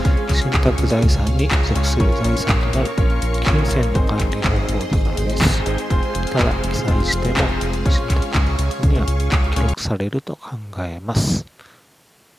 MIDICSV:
0, 0, Header, 1, 5, 480
1, 0, Start_track
1, 0, Tempo, 487805
1, 50, Time_signature, 4, 2, 24, 8
1, 9581, End_track
2, 0, Start_track
2, 0, Title_t, "String machine"
2, 0, Program_c, 0, 50
2, 0, Note_on_c, 0, 68, 78
2, 0, Note_on_c, 0, 77, 72
2, 51, Note_on_c, 0, 73, 75
2, 51, Note_on_c, 0, 85, 86
2, 1932, Note_off_c, 0, 68, 0
2, 1970, Note_on_c, 0, 70, 81
2, 3852, Note_off_c, 0, 73, 0
2, 3852, Note_off_c, 0, 77, 0
2, 3852, Note_off_c, 0, 85, 0
2, 3871, Note_off_c, 0, 70, 0
2, 3889, Note_on_c, 0, 84, 87
2, 3890, Note_on_c, 0, 68, 78
2, 3890, Note_on_c, 0, 72, 72
2, 3890, Note_on_c, 0, 75, 72
2, 5791, Note_off_c, 0, 75, 0
2, 5811, Note_on_c, 0, 77, 72
2, 7691, Note_off_c, 0, 84, 0
2, 7692, Note_off_c, 0, 72, 0
2, 7729, Note_on_c, 0, 73, 73
2, 7730, Note_on_c, 0, 85, 88
2, 9581, Note_off_c, 0, 68, 0
2, 9581, Note_off_c, 0, 73, 0
2, 9581, Note_off_c, 0, 77, 0
2, 9581, Note_off_c, 0, 85, 0
2, 9581, End_track
3, 0, Start_track
3, 0, Title_t, "Grand piano"
3, 0, Program_c, 1, 0
3, 49, Note_on_c, 1, 61, 80
3, 49, Note_on_c, 1, 65, 74
3, 49, Note_on_c, 1, 68, 75
3, 49, Note_on_c, 1, 73, 88
3, 1701, Note_off_c, 1, 61, 0
3, 1701, Note_off_c, 1, 65, 0
3, 1701, Note_off_c, 1, 68, 0
3, 1701, Note_off_c, 1, 73, 0
3, 1729, Note_on_c, 1, 61, 83
3, 1729, Note_on_c, 1, 65, 75
3, 1729, Note_on_c, 1, 68, 75
3, 1729, Note_on_c, 1, 73, 93
3, 1856, Note_off_c, 1, 61, 0
3, 1856, Note_off_c, 1, 65, 0
3, 1856, Note_off_c, 1, 68, 0
3, 1856, Note_off_c, 1, 73, 0
3, 1969, Note_on_c, 1, 61, 85
3, 1969, Note_on_c, 1, 65, 78
3, 1969, Note_on_c, 1, 70, 78
3, 1969, Note_on_c, 1, 73, 93
3, 2901, Note_off_c, 1, 61, 0
3, 2901, Note_off_c, 1, 65, 0
3, 2901, Note_off_c, 1, 70, 0
3, 2901, Note_off_c, 1, 73, 0
3, 2929, Note_on_c, 1, 61, 82
3, 2929, Note_on_c, 1, 65, 75
3, 2929, Note_on_c, 1, 70, 74
3, 2929, Note_on_c, 1, 73, 91
3, 3381, Note_off_c, 1, 61, 0
3, 3381, Note_off_c, 1, 65, 0
3, 3381, Note_off_c, 1, 70, 0
3, 3381, Note_off_c, 1, 73, 0
3, 3409, Note_on_c, 1, 61, 85
3, 3409, Note_on_c, 1, 65, 81
3, 3409, Note_on_c, 1, 70, 82
3, 3409, Note_on_c, 1, 73, 98
3, 3861, Note_off_c, 1, 61, 0
3, 3861, Note_off_c, 1, 65, 0
3, 3861, Note_off_c, 1, 70, 0
3, 3861, Note_off_c, 1, 73, 0
3, 3888, Note_on_c, 1, 60, 82
3, 3889, Note_on_c, 1, 63, 75
3, 3889, Note_on_c, 1, 68, 75
3, 3889, Note_on_c, 1, 72, 87
3, 5541, Note_off_c, 1, 60, 0
3, 5541, Note_off_c, 1, 63, 0
3, 5541, Note_off_c, 1, 68, 0
3, 5541, Note_off_c, 1, 72, 0
3, 5570, Note_on_c, 1, 60, 82
3, 5570, Note_on_c, 1, 63, 73
3, 5570, Note_on_c, 1, 68, 74
3, 5570, Note_on_c, 1, 72, 89
3, 5696, Note_off_c, 1, 60, 0
3, 5696, Note_off_c, 1, 63, 0
3, 5696, Note_off_c, 1, 68, 0
3, 5696, Note_off_c, 1, 72, 0
3, 5810, Note_on_c, 1, 60, 86
3, 5810, Note_on_c, 1, 65, 80
3, 5810, Note_on_c, 1, 68, 80
3, 5810, Note_on_c, 1, 72, 92
3, 6741, Note_off_c, 1, 60, 0
3, 6741, Note_off_c, 1, 65, 0
3, 6741, Note_off_c, 1, 68, 0
3, 6741, Note_off_c, 1, 72, 0
3, 6770, Note_on_c, 1, 65, 73
3, 6770, Note_on_c, 1, 68, 74
3, 6770, Note_on_c, 1, 72, 89
3, 6771, Note_on_c, 1, 60, 82
3, 7221, Note_off_c, 1, 65, 0
3, 7221, Note_off_c, 1, 72, 0
3, 7222, Note_off_c, 1, 60, 0
3, 7222, Note_off_c, 1, 68, 0
3, 7250, Note_on_c, 1, 60, 87
3, 7250, Note_on_c, 1, 72, 98
3, 7251, Note_on_c, 1, 65, 81
3, 7251, Note_on_c, 1, 68, 79
3, 7701, Note_off_c, 1, 60, 0
3, 7701, Note_off_c, 1, 72, 0
3, 7702, Note_off_c, 1, 65, 0
3, 7702, Note_off_c, 1, 68, 0
3, 7730, Note_on_c, 1, 65, 74
3, 7730, Note_on_c, 1, 68, 76
3, 7731, Note_on_c, 1, 61, 79
3, 7731, Note_on_c, 1, 73, 89
3, 9382, Note_off_c, 1, 61, 0
3, 9382, Note_off_c, 1, 65, 0
3, 9382, Note_off_c, 1, 68, 0
3, 9382, Note_off_c, 1, 73, 0
3, 9410, Note_on_c, 1, 61, 85
3, 9410, Note_on_c, 1, 65, 77
3, 9410, Note_on_c, 1, 68, 78
3, 9410, Note_on_c, 1, 73, 93
3, 9536, Note_off_c, 1, 61, 0
3, 9536, Note_off_c, 1, 73, 0
3, 9537, Note_off_c, 1, 65, 0
3, 9537, Note_off_c, 1, 68, 0
3, 9581, End_track
4, 0, Start_track
4, 0, Title_t, "Analog synth bass"
4, 0, Program_c, 2, 38
4, 49, Note_on_c, 2, 37, 97
4, 156, Note_off_c, 2, 37, 0
4, 289, Note_on_c, 2, 37, 87
4, 396, Note_off_c, 2, 37, 0
4, 528, Note_on_c, 2, 37, 90
4, 742, Note_off_c, 2, 37, 0
4, 769, Note_on_c, 2, 37, 87
4, 876, Note_off_c, 2, 37, 0
4, 1008, Note_on_c, 2, 37, 98
4, 1222, Note_off_c, 2, 37, 0
4, 1248, Note_on_c, 2, 37, 94
4, 1462, Note_off_c, 2, 37, 0
4, 1488, Note_on_c, 2, 37, 98
4, 1702, Note_off_c, 2, 37, 0
4, 1728, Note_on_c, 2, 37, 96
4, 1942, Note_off_c, 2, 37, 0
4, 1968, Note_on_c, 2, 34, 98
4, 2076, Note_off_c, 2, 34, 0
4, 2208, Note_on_c, 2, 34, 85
4, 2316, Note_off_c, 2, 34, 0
4, 2448, Note_on_c, 2, 34, 94
4, 2662, Note_off_c, 2, 34, 0
4, 2689, Note_on_c, 2, 34, 88
4, 2796, Note_off_c, 2, 34, 0
4, 2928, Note_on_c, 2, 34, 100
4, 3143, Note_off_c, 2, 34, 0
4, 3169, Note_on_c, 2, 34, 95
4, 3383, Note_off_c, 2, 34, 0
4, 3408, Note_on_c, 2, 34, 95
4, 3622, Note_off_c, 2, 34, 0
4, 3649, Note_on_c, 2, 34, 97
4, 3863, Note_off_c, 2, 34, 0
4, 3888, Note_on_c, 2, 32, 96
4, 3996, Note_off_c, 2, 32, 0
4, 4128, Note_on_c, 2, 32, 87
4, 4236, Note_off_c, 2, 32, 0
4, 4369, Note_on_c, 2, 32, 93
4, 4583, Note_off_c, 2, 32, 0
4, 4610, Note_on_c, 2, 32, 86
4, 4717, Note_off_c, 2, 32, 0
4, 4849, Note_on_c, 2, 32, 98
4, 5063, Note_off_c, 2, 32, 0
4, 5091, Note_on_c, 2, 32, 93
4, 5304, Note_off_c, 2, 32, 0
4, 5329, Note_on_c, 2, 32, 94
4, 5543, Note_off_c, 2, 32, 0
4, 5570, Note_on_c, 2, 32, 86
4, 5677, Note_off_c, 2, 32, 0
4, 5810, Note_on_c, 2, 29, 96
4, 5916, Note_off_c, 2, 29, 0
4, 6050, Note_on_c, 2, 29, 84
4, 6157, Note_off_c, 2, 29, 0
4, 6290, Note_on_c, 2, 29, 91
4, 6503, Note_off_c, 2, 29, 0
4, 6530, Note_on_c, 2, 29, 88
4, 6637, Note_off_c, 2, 29, 0
4, 6770, Note_on_c, 2, 29, 99
4, 6983, Note_off_c, 2, 29, 0
4, 7009, Note_on_c, 2, 29, 94
4, 7223, Note_off_c, 2, 29, 0
4, 7250, Note_on_c, 2, 29, 93
4, 7463, Note_off_c, 2, 29, 0
4, 7490, Note_on_c, 2, 29, 97
4, 7703, Note_off_c, 2, 29, 0
4, 7730, Note_on_c, 2, 37, 94
4, 7836, Note_off_c, 2, 37, 0
4, 7970, Note_on_c, 2, 37, 83
4, 8077, Note_off_c, 2, 37, 0
4, 8209, Note_on_c, 2, 37, 93
4, 8423, Note_off_c, 2, 37, 0
4, 8449, Note_on_c, 2, 37, 89
4, 8556, Note_off_c, 2, 37, 0
4, 8690, Note_on_c, 2, 37, 98
4, 8903, Note_off_c, 2, 37, 0
4, 8929, Note_on_c, 2, 37, 93
4, 9143, Note_off_c, 2, 37, 0
4, 9170, Note_on_c, 2, 37, 98
4, 9383, Note_off_c, 2, 37, 0
4, 9409, Note_on_c, 2, 37, 97
4, 9581, Note_off_c, 2, 37, 0
4, 9581, End_track
5, 0, Start_track
5, 0, Title_t, "Drums"
5, 49, Note_on_c, 9, 36, 119
5, 49, Note_on_c, 9, 42, 51
5, 147, Note_off_c, 9, 36, 0
5, 147, Note_off_c, 9, 42, 0
5, 168, Note_on_c, 9, 42, 25
5, 267, Note_off_c, 9, 42, 0
5, 288, Note_on_c, 9, 39, 35
5, 288, Note_on_c, 9, 42, 88
5, 289, Note_on_c, 9, 36, 60
5, 386, Note_off_c, 9, 39, 0
5, 386, Note_off_c, 9, 42, 0
5, 387, Note_off_c, 9, 36, 0
5, 408, Note_on_c, 9, 42, 51
5, 507, Note_off_c, 9, 42, 0
5, 528, Note_on_c, 9, 36, 113
5, 528, Note_on_c, 9, 39, 116
5, 528, Note_on_c, 9, 42, 50
5, 626, Note_off_c, 9, 39, 0
5, 626, Note_off_c, 9, 42, 0
5, 627, Note_off_c, 9, 36, 0
5, 648, Note_on_c, 9, 42, 25
5, 747, Note_off_c, 9, 42, 0
5, 768, Note_on_c, 9, 42, 85
5, 866, Note_off_c, 9, 42, 0
5, 888, Note_on_c, 9, 42, 52
5, 986, Note_off_c, 9, 42, 0
5, 1007, Note_on_c, 9, 42, 52
5, 1009, Note_on_c, 9, 36, 117
5, 1106, Note_off_c, 9, 42, 0
5, 1107, Note_off_c, 9, 36, 0
5, 1128, Note_on_c, 9, 42, 25
5, 1226, Note_off_c, 9, 42, 0
5, 1247, Note_on_c, 9, 42, 92
5, 1346, Note_off_c, 9, 42, 0
5, 1368, Note_on_c, 9, 42, 51
5, 1466, Note_off_c, 9, 42, 0
5, 1488, Note_on_c, 9, 36, 116
5, 1488, Note_on_c, 9, 39, 120
5, 1488, Note_on_c, 9, 42, 52
5, 1587, Note_off_c, 9, 36, 0
5, 1587, Note_off_c, 9, 39, 0
5, 1587, Note_off_c, 9, 42, 0
5, 1607, Note_on_c, 9, 42, 26
5, 1706, Note_off_c, 9, 42, 0
5, 1727, Note_on_c, 9, 42, 88
5, 1825, Note_off_c, 9, 42, 0
5, 1848, Note_on_c, 9, 42, 51
5, 1946, Note_off_c, 9, 42, 0
5, 1968, Note_on_c, 9, 36, 121
5, 1968, Note_on_c, 9, 42, 49
5, 2066, Note_off_c, 9, 42, 0
5, 2067, Note_off_c, 9, 36, 0
5, 2089, Note_on_c, 9, 42, 24
5, 2187, Note_off_c, 9, 42, 0
5, 2208, Note_on_c, 9, 42, 83
5, 2306, Note_off_c, 9, 42, 0
5, 2329, Note_on_c, 9, 42, 48
5, 2427, Note_off_c, 9, 42, 0
5, 2448, Note_on_c, 9, 36, 117
5, 2448, Note_on_c, 9, 39, 123
5, 2448, Note_on_c, 9, 42, 49
5, 2546, Note_off_c, 9, 39, 0
5, 2546, Note_off_c, 9, 42, 0
5, 2547, Note_off_c, 9, 36, 0
5, 2569, Note_on_c, 9, 42, 25
5, 2667, Note_off_c, 9, 42, 0
5, 2688, Note_on_c, 9, 42, 85
5, 2786, Note_off_c, 9, 42, 0
5, 2808, Note_on_c, 9, 42, 50
5, 2907, Note_off_c, 9, 42, 0
5, 2928, Note_on_c, 9, 36, 118
5, 2928, Note_on_c, 9, 42, 49
5, 3027, Note_off_c, 9, 36, 0
5, 3027, Note_off_c, 9, 42, 0
5, 3049, Note_on_c, 9, 42, 24
5, 3148, Note_off_c, 9, 42, 0
5, 3169, Note_on_c, 9, 42, 89
5, 3267, Note_off_c, 9, 42, 0
5, 3290, Note_on_c, 9, 42, 49
5, 3388, Note_off_c, 9, 42, 0
5, 3408, Note_on_c, 9, 36, 116
5, 3409, Note_on_c, 9, 39, 124
5, 3409, Note_on_c, 9, 42, 49
5, 3507, Note_off_c, 9, 36, 0
5, 3507, Note_off_c, 9, 39, 0
5, 3507, Note_off_c, 9, 42, 0
5, 3529, Note_on_c, 9, 42, 24
5, 3627, Note_off_c, 9, 42, 0
5, 3648, Note_on_c, 9, 42, 87
5, 3747, Note_off_c, 9, 42, 0
5, 3768, Note_on_c, 9, 42, 47
5, 3867, Note_off_c, 9, 42, 0
5, 3888, Note_on_c, 9, 36, 118
5, 3888, Note_on_c, 9, 42, 48
5, 3986, Note_off_c, 9, 42, 0
5, 3987, Note_off_c, 9, 36, 0
5, 4008, Note_on_c, 9, 42, 24
5, 4107, Note_off_c, 9, 42, 0
5, 4129, Note_on_c, 9, 36, 60
5, 4129, Note_on_c, 9, 39, 36
5, 4129, Note_on_c, 9, 42, 82
5, 4227, Note_off_c, 9, 36, 0
5, 4227, Note_off_c, 9, 39, 0
5, 4227, Note_off_c, 9, 42, 0
5, 4249, Note_on_c, 9, 42, 49
5, 4348, Note_off_c, 9, 42, 0
5, 4369, Note_on_c, 9, 36, 115
5, 4370, Note_on_c, 9, 39, 117
5, 4370, Note_on_c, 9, 42, 48
5, 4467, Note_off_c, 9, 36, 0
5, 4468, Note_off_c, 9, 39, 0
5, 4468, Note_off_c, 9, 42, 0
5, 4490, Note_on_c, 9, 42, 24
5, 4588, Note_off_c, 9, 42, 0
5, 4611, Note_on_c, 9, 42, 82
5, 4709, Note_off_c, 9, 42, 0
5, 4730, Note_on_c, 9, 42, 48
5, 4829, Note_off_c, 9, 42, 0
5, 4849, Note_on_c, 9, 36, 114
5, 4850, Note_on_c, 9, 42, 47
5, 4947, Note_off_c, 9, 36, 0
5, 4949, Note_off_c, 9, 42, 0
5, 4970, Note_on_c, 9, 42, 24
5, 5069, Note_off_c, 9, 42, 0
5, 5090, Note_on_c, 9, 42, 85
5, 5189, Note_off_c, 9, 42, 0
5, 5210, Note_on_c, 9, 42, 48
5, 5309, Note_off_c, 9, 42, 0
5, 5329, Note_on_c, 9, 36, 117
5, 5330, Note_on_c, 9, 39, 118
5, 5330, Note_on_c, 9, 42, 48
5, 5428, Note_off_c, 9, 36, 0
5, 5428, Note_off_c, 9, 39, 0
5, 5428, Note_off_c, 9, 42, 0
5, 5450, Note_on_c, 9, 42, 23
5, 5549, Note_off_c, 9, 42, 0
5, 5570, Note_on_c, 9, 42, 82
5, 5668, Note_off_c, 9, 42, 0
5, 5690, Note_on_c, 9, 42, 47
5, 5789, Note_off_c, 9, 42, 0
5, 5809, Note_on_c, 9, 36, 114
5, 5810, Note_on_c, 9, 42, 48
5, 5908, Note_off_c, 9, 36, 0
5, 5909, Note_off_c, 9, 42, 0
5, 5931, Note_on_c, 9, 42, 23
5, 6029, Note_off_c, 9, 42, 0
5, 6050, Note_on_c, 9, 42, 85
5, 6149, Note_off_c, 9, 42, 0
5, 6169, Note_on_c, 9, 42, 48
5, 6268, Note_off_c, 9, 42, 0
5, 6289, Note_on_c, 9, 39, 113
5, 6289, Note_on_c, 9, 42, 48
5, 6290, Note_on_c, 9, 36, 109
5, 6388, Note_off_c, 9, 36, 0
5, 6388, Note_off_c, 9, 39, 0
5, 6388, Note_off_c, 9, 42, 0
5, 6410, Note_on_c, 9, 42, 25
5, 6508, Note_off_c, 9, 42, 0
5, 6530, Note_on_c, 9, 42, 86
5, 6628, Note_off_c, 9, 42, 0
5, 6651, Note_on_c, 9, 42, 49
5, 6749, Note_off_c, 9, 42, 0
5, 6770, Note_on_c, 9, 36, 111
5, 6771, Note_on_c, 9, 42, 49
5, 6868, Note_off_c, 9, 36, 0
5, 6869, Note_off_c, 9, 42, 0
5, 6890, Note_on_c, 9, 42, 25
5, 6989, Note_off_c, 9, 42, 0
5, 7010, Note_on_c, 9, 42, 89
5, 7109, Note_off_c, 9, 42, 0
5, 7130, Note_on_c, 9, 42, 48
5, 7229, Note_off_c, 9, 42, 0
5, 7250, Note_on_c, 9, 36, 113
5, 7251, Note_on_c, 9, 39, 117
5, 7251, Note_on_c, 9, 42, 50
5, 7348, Note_off_c, 9, 36, 0
5, 7349, Note_off_c, 9, 39, 0
5, 7349, Note_off_c, 9, 42, 0
5, 7370, Note_on_c, 9, 42, 24
5, 7469, Note_off_c, 9, 42, 0
5, 7490, Note_on_c, 9, 42, 85
5, 7589, Note_off_c, 9, 42, 0
5, 7610, Note_on_c, 9, 42, 46
5, 7709, Note_off_c, 9, 42, 0
5, 7730, Note_on_c, 9, 36, 111
5, 7731, Note_on_c, 9, 42, 50
5, 7828, Note_off_c, 9, 36, 0
5, 7829, Note_off_c, 9, 42, 0
5, 7851, Note_on_c, 9, 42, 24
5, 7950, Note_off_c, 9, 42, 0
5, 7970, Note_on_c, 9, 36, 56
5, 7970, Note_on_c, 9, 39, 33
5, 7970, Note_on_c, 9, 42, 83
5, 8068, Note_off_c, 9, 36, 0
5, 8069, Note_off_c, 9, 39, 0
5, 8069, Note_off_c, 9, 42, 0
5, 8090, Note_on_c, 9, 42, 50
5, 8189, Note_off_c, 9, 42, 0
5, 8210, Note_on_c, 9, 36, 104
5, 8210, Note_on_c, 9, 39, 114
5, 8210, Note_on_c, 9, 42, 49
5, 8308, Note_off_c, 9, 36, 0
5, 8308, Note_off_c, 9, 39, 0
5, 8308, Note_off_c, 9, 42, 0
5, 8331, Note_on_c, 9, 42, 25
5, 8429, Note_off_c, 9, 42, 0
5, 8450, Note_on_c, 9, 42, 84
5, 8548, Note_off_c, 9, 42, 0
5, 8571, Note_on_c, 9, 42, 52
5, 8669, Note_off_c, 9, 42, 0
5, 8690, Note_on_c, 9, 36, 109
5, 8690, Note_on_c, 9, 42, 51
5, 8788, Note_off_c, 9, 36, 0
5, 8789, Note_off_c, 9, 42, 0
5, 8811, Note_on_c, 9, 42, 25
5, 8909, Note_off_c, 9, 42, 0
5, 8931, Note_on_c, 9, 42, 89
5, 9029, Note_off_c, 9, 42, 0
5, 9051, Note_on_c, 9, 42, 50
5, 9149, Note_off_c, 9, 42, 0
5, 9170, Note_on_c, 9, 36, 108
5, 9171, Note_on_c, 9, 39, 110
5, 9171, Note_on_c, 9, 42, 50
5, 9268, Note_off_c, 9, 36, 0
5, 9269, Note_off_c, 9, 39, 0
5, 9269, Note_off_c, 9, 42, 0
5, 9291, Note_on_c, 9, 42, 25
5, 9390, Note_off_c, 9, 42, 0
5, 9410, Note_on_c, 9, 42, 88
5, 9509, Note_off_c, 9, 42, 0
5, 9531, Note_on_c, 9, 42, 51
5, 9581, Note_off_c, 9, 42, 0
5, 9581, End_track
0, 0, End_of_file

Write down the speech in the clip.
信託財産に属する財産となる金銭の管理方法だからです。ただ、記載しても信託目的には記録されると考えます。